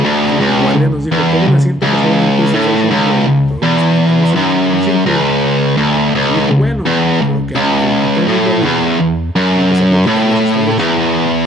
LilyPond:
\new Staff \with { instrumentName = "Distorted electric guitar" } { \clef bass \time 4/4 \key cis \minor \tempo 4 = 84 d,8 cis,8 cis,8 e,8 cis,8 cis,4 a,8 | cis,8 cis,8 e,4 fis,4 cis,4 | d,8 cis,8 cis,8 e,8 cis,8 cis,4 a,8 | e,8 e,8 fis,4 a,4 e,4 | }